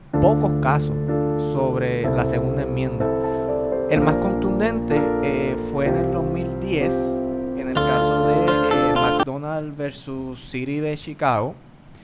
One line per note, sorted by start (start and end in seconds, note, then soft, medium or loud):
0.13 2.00 D2 soft
0.13 2.00 D3 medium
0.13 0.98 D4 medium
0.13 0.98 F4 soft
0.13 0.98 A4 medium
1.08 1.93 D4 medium
1.08 1.93 F4 soft
1.08 1.93 A4 medium
2.04 3.91 C2 medium
2.04 3.91 C3 soft
2.04 2.88 C4 medium
2.04 2.88 E4 medium
2.04 2.88 A4 medium
3.00 3.84 C4 medium
3.00 3.84 E4 medium
3.00 3.24 A4 medium
3.24 3.47 E5 soft
3.24 3.46 A5 soft
3.48 3.71 A4 soft
3.48 3.70 D5 soft
3.72 4.17 G4 soft
3.72 4.17 C5 soft
3.95 5.82 A#1 soft
3.95 5.82 A#2 soft
3.95 4.79 D4 medium
3.95 4.79 F4 soft
3.95 4.02 A4 medium
4.02 4.82 A#4 medium
4.90 5.74 D4 medium
4.90 5.74 F4 medium
4.90 4.97 A4 medium
4.96 5.77 A#4 medium
5.85 7.72 C2 soft
5.85 7.72 C3 medium
5.85 6.70 C4 medium
5.85 6.70 F4 medium
5.85 6.70 G4 medium
6.81 7.65 C4 medium
6.81 7.65 F4 soft
6.81 7.65 G4 medium
7.76 9.23 D2 soft
7.76 9.23 D3 soft
7.76 7.97 D4 medium
7.76 7.97 F4 medium
7.76 8.47 F4 medium
7.76 7.97 A4 medium
8.00 8.21 D4 medium
8.00 8.21 F4 soft
8.00 8.22 A4 medium
8.24 8.45 D4 medium
8.24 8.45 F4 soft
8.24 8.45 A4 medium
8.48 8.69 D4 medium
8.48 8.71 F4 medium
8.48 8.69 F4 medium
8.48 8.69 C5 medium
8.71 8.93 D4 medium
8.71 8.93 F4 medium
8.71 8.93 A4 medium
8.96 9.17 D4 medium
8.96 9.19 F4 medium
8.96 9.17 F4 soft
8.96 9.17 A4 medium
9.20 9.23 D4 medium
9.20 9.23 F4 medium
9.20 9.23 G4 medium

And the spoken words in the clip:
pocos casos sobre la segunda enmienda. El más contundente eh, fue en el 2010, en el caso de eh, McDonald's versus City de Chicago,